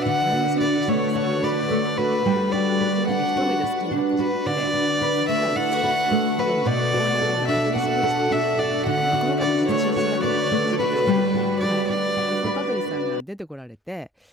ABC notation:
X:1
M:4/4
L:1/16
Q:"Swing 16ths" 1/4=109
K:D
V:1 name="Violin"
f4 d2 c2 c2 d4 B2- | B2 d4 f6 z2 B2 | d6 e2 f6 B2 | d6 e2 f4 e2 d2 |
f4 d2 c2 c2 d4 B2- | B4 d2 d6 z4 |]
V:2 name="Steel-string acoustic guitar"
D,2 F2 B2 A,2 F2 B2 A,2 F2 | G,2 F2 B2 D2 F2 B2 D2 F2 | D,2 F2 B2 A,2 E F B2 A,2 F2 | B,,2 F2 A2 D2 F2 A2 D2 F2 |
D,2 F2 B2 A,2 F2 B2 A,2 F2 | G,2 F2 B2 D2 F2 B2 z4 |]